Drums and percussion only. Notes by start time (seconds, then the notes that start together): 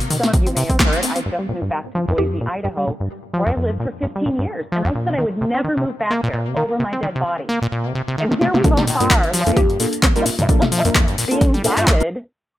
0.00 closed hi-hat, cabasa
0.10 open hi-hat, mid tom, cabasa
0.23 snare, closed hi-hat, cabasa
0.34 kick, closed hi-hat, cabasa
0.47 closed hi-hat, cabasa
0.57 open hi-hat, cabasa
0.70 kick, closed hi-hat, cabasa
0.80 kick, snare, clap, closed hi-hat, cabasa
0.93 closed hi-hat, cabasa
1.03 open hi-hat, cabasa
1.16 closed hi-hat, cabasa
1.72 closed hi-hat
1.85 closed hi-hat
2.41 closed hi-hat
2.54 closed hi-hat
2.77 closed hi-hat
2.87 closed hi-hat, cabasa
3.00 closed hi-hat
3.10 closed hi-hat
3.23 closed hi-hat
3.80 closed hi-hat
3.93 closed hi-hat
4.03 closed hi-hat
4.16 closed hi-hat
4.26 closed hi-hat, cabasa
4.39 closed hi-hat
4.49 closed hi-hat, cabasa
4.62 closed hi-hat, cabasa
5.08 closed hi-hat
5.18 closed hi-hat, cabasa
5.31 closed hi-hat, cabasa
5.41 closed hi-hat, cabasa
5.54 closed hi-hat
5.64 closed hi-hat, cabasa
5.87 closed hi-hat, cabasa
6.00 closed hi-hat
6.10 closed hi-hat
6.47 closed hi-hat
6.57 closed hi-hat
6.70 closed hi-hat, cabasa
6.80 closed hi-hat
7.03 closed hi-hat
7.26 closed hi-hat, cabasa
7.39 closed hi-hat
7.72 closed hi-hat
7.85 closed hi-hat
7.95 closed hi-hat
8.31 snare
8.41 snare
8.54 snare
8.64 kick, closed hi-hat, mid tom, cabasa
8.77 snare, closed hi-hat, mid tom
8.87 open hi-hat, cabasa
9.00 closed hi-hat, cabasa
9.10 kick, clap, closed hi-hat, cabasa
9.23 closed hi-hat
9.34 open hi-hat, cabasa
9.47 closed hi-hat, cabasa
9.57 kick, closed hi-hat, cabasa
9.70 closed hi-hat
9.80 open hi-hat, cabasa
9.93 closed hi-hat, cabasa
10.03 kick, clap, closed hi-hat, cabasa
10.16 closed hi-hat, cabasa
10.26 open hi-hat, cabasa
10.39 closed hi-hat, mid tom, cabasa
10.49 kick, closed hi-hat, cabasa
10.62 snare, closed hi-hat, mid tom
10.72 open hi-hat, cabasa
10.85 closed hi-hat, cabasa
10.95 kick, clap, closed hi-hat, cabasa
11.08 closed hi-hat
11.18 open hi-hat, cabasa
11.31 closed hi-hat, cabasa
11.41 kick, closed hi-hat, cabasa
11.54 closed hi-hat
11.64 open hi-hat, cabasa
11.77 clap, closed hi-hat, cabasa
11.87 kick, clap, closed hi-hat, cabasa